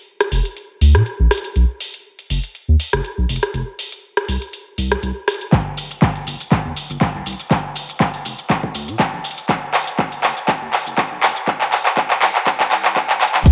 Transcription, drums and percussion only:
0.21 cross-stick, closed hi-hat
0.32 open hi-hat
0.45 closed hi-hat
0.57 closed hi-hat
0.81 open hi-hat
0.95 cross-stick, closed hi-hat
1.06 closed hi-hat
1.31 cross-stick, open hi-hat
1.38 closed hi-hat
1.44 closed hi-hat
1.56 closed hi-hat
1.80 open hi-hat
1.94 closed hi-hat
2.19 closed hi-hat
2.30 open hi-hat
2.44 closed hi-hat
2.55 closed hi-hat
2.80 open hi-hat
2.93 cross-stick, closed hi-hat
3.05 closed hi-hat
3.29 open hi-hat
3.36 closed hi-hat
3.43 cross-stick, closed hi-hat
3.54 closed hi-hat
3.79 open hi-hat
3.92 closed hi-hat
4.17 cross-stick, closed hi-hat
4.28 open hi-hat
4.42 closed hi-hat
4.53 closed hi-hat
4.78 open hi-hat
4.92 cross-stick, closed hi-hat
5.03 closed hi-hat
5.28 cross-stick, open hi-hat
5.34 closed hi-hat
5.41 closed hi-hat
5.52 kick, clap, closed hi-hat, shaker
5.77 open hi-hat, shaker
5.91 closed hi-hat, shaker
6.02 kick, clap, shaker
6.16 closed hi-hat
6.27 open hi-hat, shaker
6.40 closed hi-hat, shaker
6.52 kick, clap, closed hi-hat, shaker
6.76 open hi-hat, shaker
6.90 closed hi-hat, shaker
7.01 kick, clap, closed hi-hat, shaker
7.26 open hi-hat, shaker
7.33 closed hi-hat
7.40 closed hi-hat, shaker
7.51 kick, clap, closed hi-hat, shaker
7.76 open hi-hat, shaker
7.89 closed hi-hat, shaker
8.00 kick, clap, shaker
8.14 closed hi-hat
8.25 open hi-hat, shaker
8.39 closed hi-hat, shaker
8.50 kick, clap, closed hi-hat, shaker
8.63 kick
8.75 open hi-hat, shaker
8.88 closed hi-hat, shaker
9.00 kick, clap, closed hi-hat, shaker
9.24 open hi-hat, shaker
9.31 closed hi-hat
9.38 closed hi-hat, shaker
9.49 kick, clap, closed hi-hat, shaker
9.74 clap, open hi-hat, shaker
9.87 closed hi-hat, shaker
9.99 kick, clap, shaker
10.12 closed hi-hat
10.24 clap, open hi-hat, shaker
10.37 closed hi-hat, shaker
10.48 kick, clap, closed hi-hat, shaker
10.73 clap, open hi-hat, shaker
10.87 closed hi-hat, shaker
10.98 kick, clap, closed hi-hat, shaker
11.23 clap, open hi-hat, shaker
11.29 closed hi-hat
11.36 closed hi-hat, shaker
11.47 kick, clap, closed hi-hat, shaker
11.61 clap
11.72 clap, open hi-hat, shaker
11.86 clap, closed hi-hat, shaker
11.97 kick, clap, shaker
12.10 clap, closed hi-hat
12.22 clap, open hi-hat, shaker
12.35 clap, closed hi-hat, shaker
12.47 kick, clap, closed hi-hat, shaker
12.60 kick, clap
12.71 clap, open hi-hat, shaker
12.85 clap, closed hi-hat, shaker
12.96 kick, clap, closed hi-hat, shaker
13.10 clap
13.21 clap, open hi-hat, shaker
13.28 closed hi-hat
13.34 clap, closed hi-hat, shaker
13.46 kick, closed hi-hat, crash, shaker

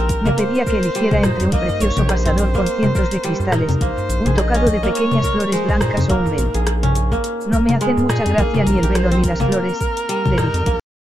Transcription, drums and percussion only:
0.09 kick, closed hi-hat, cabasa
0.26 darbuka tek, low conga, cabasa
0.38 closed hi-hat, cabasa
0.55 cabasa
0.67 kick, cabasa
0.83 closed hi-hat, cabasa
0.95 closed hi-hat, cabasa
1.11 kick, low conga, cabasa
1.23 cross-stick, darbuka tek, darbuka dum, cabasa
1.40 closed hi-hat, cabasa
1.52 kick, closed hi-hat, cabasa
1.69 darbuka ka, darbuka tek, darbuka dum, cabasa
1.81 closed hi-hat, cabasa
1.97 closed hi-hat, low conga, cabasa
2.09 cross-stick, closed hi-hat, cabasa
2.25 closed hi-hat, darbuka dum, cabasa
2.38 closed hi-hat, darbuka tek, cabasa
2.54 kick, darbuka tek, cabasa
2.66 closed hi-hat, cabasa
2.83 low conga, cabasa
2.95 kick, cabasa
3.11 closed hi-hat, cabasa
3.24 closed hi-hat, cabasa
3.40 darbuka dum, cabasa
3.52 cross-stick, cabasa
3.69 closed hi-hat, low conga, cabasa
3.81 kick, closed hi-hat, cabasa
3.97 darbuka ka, darbuka tek, darbuka dum, cabasa
4.10 closed hi-hat, cabasa
4.26 closed hi-hat, low conga, cabasa
4.38 cross-stick, closed hi-hat, cabasa
4.54 closed hi-hat, cabasa
4.67 kick, closed hi-hat, cabasa
4.83 darbuka tek, cabasa
4.95 closed hi-hat, cabasa
5.12 low conga, cabasa
5.24 kick, cabasa
5.40 closed hi-hat, cabasa
5.52 closed hi-hat, cabasa
5.69 kick, cabasa
5.81 cross-stick, darbuka tek, darbuka dum, cabasa
5.97 closed hi-hat, low conga, cabasa
6.10 kick, closed hi-hat, cabasa
6.26 darbuka ka, darbuka tek, darbuka dum, cabasa
6.38 closed hi-hat, cabasa
6.54 closed hi-hat, cabasa
6.67 cross-stick, closed hi-hat, cabasa
6.83 closed hi-hat, low conga, darbuka dum, cabasa
6.95 closed hi-hat, darbuka tek, cabasa
7.12 kick, darbuka tek, cabasa
7.24 closed hi-hat, cabasa
7.41 cabasa
7.52 kick, cabasa
7.69 closed hi-hat, low conga, cabasa
7.81 closed hi-hat, cabasa
7.97 darbuka dum, cabasa
8.10 cross-stick, cabasa
8.26 closed hi-hat, cabasa
8.38 kick, closed hi-hat, cabasa
8.54 darbuka ka, darbuka tek, low conga, darbuka dum, cabasa
8.67 closed hi-hat, cabasa
8.83 closed hi-hat, cabasa
8.95 cross-stick, closed hi-hat, cabasa
9.12 closed hi-hat, cabasa
9.24 kick, closed hi-hat, cabasa
9.40 darbuka tek, low conga, cabasa
9.52 closed hi-hat, cabasa
9.69 cabasa
9.81 kick, cabasa
9.97 closed hi-hat, cabasa
10.09 closed hi-hat, cabasa
10.26 kick, low conga, cabasa
10.37 cross-stick, darbuka tek, darbuka dum, cabasa
10.54 closed hi-hat, cabasa
10.66 kick, closed hi-hat, cabasa

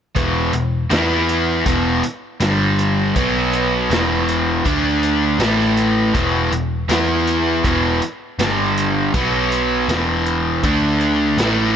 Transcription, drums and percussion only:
0.16 kick, closed hi-hat
0.53 closed hi-hat
0.91 snare, closed hi-hat
1.29 closed hi-hat
1.66 kick, closed hi-hat
2.03 closed hi-hat
2.40 snare, closed hi-hat
2.79 closed hi-hat
3.16 kick, closed hi-hat
3.53 closed hi-hat
3.91 snare, closed hi-hat
4.29 closed hi-hat
4.66 kick, closed hi-hat
5.03 closed hi-hat
5.40 snare, closed hi-hat
5.61 snare
5.77 closed hi-hat
6.15 kick, closed hi-hat
6.52 closed hi-hat
6.89 snare, closed hi-hat
7.27 closed hi-hat
7.64 kick, closed hi-hat
8.02 closed hi-hat
8.39 snare, closed hi-hat
8.77 closed hi-hat
9.14 kick, closed hi-hat
9.52 closed hi-hat
9.89 snare, closed hi-hat
10.26 closed hi-hat
10.63 kick, closed hi-hat
11.01 closed hi-hat
11.38 snare, closed hi-hat

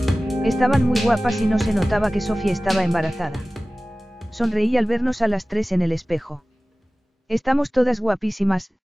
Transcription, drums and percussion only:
0.03 closed hi-hat
0.08 kick, closed hi-hat
0.30 closed hi-hat
0.52 closed hi-hat
0.73 kick, closed hi-hat
0.95 snare, closed hi-hat
1.17 closed hi-hat
1.38 closed hi-hat
1.60 kick, cross-stick, closed hi-hat
1.66 closed hi-hat
1.71 closed hi-hat
1.77 closed hi-hat
1.82 kick, closed hi-hat
2.04 closed hi-hat
2.26 closed hi-hat
2.47 closed hi-hat
2.69 snare, closed hi-hat
2.91 closed hi-hat
3.12 closed hi-hat
3.24 cross-stick
3.34 kick, closed hi-hat
3.40 closed hi-hat
3.45 closed hi-hat
3.50 closed hi-hat
3.56 kick, closed hi-hat
3.78 closed hi-hat
4.00 closed hi-hat
4.21 kick, closed hi-hat
4.43 snare, closed hi-hat
4.65 closed hi-hat
4.86 closed hi-hat
5.08 kick, cross-stick, closed hi-hat
5.14 closed hi-hat
5.19 closed hi-hat
5.25 closed hi-hat
5.30 kick, closed hi-hat
5.52 closed hi-hat
5.73 closed hi-hat
5.95 kick, closed hi-hat
6.17 snare, closed hi-hat
6.39 closed hi-hat
6.60 closed hi-hat
6.72 cross-stick
6.82 kick, closed hi-hat
6.87 closed hi-hat
6.93 closed hi-hat
6.98 closed hi-hat

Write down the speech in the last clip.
Estaban muy guapas y no se notaba que Sofía estaba embarazada. Sonreí al vernos a las tres en el espejo. Estamos todas guapísimas,